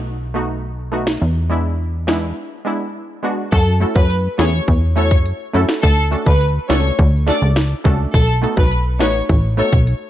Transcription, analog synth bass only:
0.00 1.18 B1 medium
1.21 2.33 E2 medium
3.52 3.85 F#2 loud
3.96 4.28 F#2 loud
4.39 4.61 E2 loud
4.68 5.13 E2 loud
5.11 5.33 F#2 medium
5.54 5.65 F#2 medium
5.83 6.16 D2 loud
6.26 6.59 D2 loud
6.70 6.92 C#2 medium
6.99 7.31 D2 loud
7.42 7.75 C#2 medium
7.85 8.07 C#2 medium
8.14 8.47 B1 loud
8.57 9.02 B1 loud
9.00 9.22 A1 loud
9.29 9.62 A1 loud
9.73 9.94 B1 loud

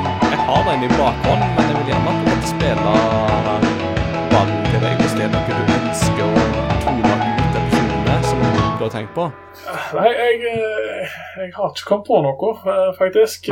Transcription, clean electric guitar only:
0.03 0.19 B5 loud
0.21 0.37 B5 loud
0.37 0.42 A5 medium
0.54 0.72 A5 loud
0.72 0.88 B5 loud
0.88 1.24 A5 medium
1.24 1.71 F#5 medium
3.62 3.80 B4 medium
3.80 4.33 C#5 medium
4.31 4.63 E5 loud
4.65 4.70 G#5 loud
4.83 5.14 E5 loud
5.34 5.51 E5 medium
5.51 5.67 F#5 medium
5.68 6.03 E5 loud
6.01 6.19 C#5 loud
6.19 6.36 E5 loud
6.36 6.53 C#5 medium
6.53 7.01 D5 loud
7.04 7.21 F#5 loud
7.21 8.54 G#5 loud
8.58 8.74 C#6 medium

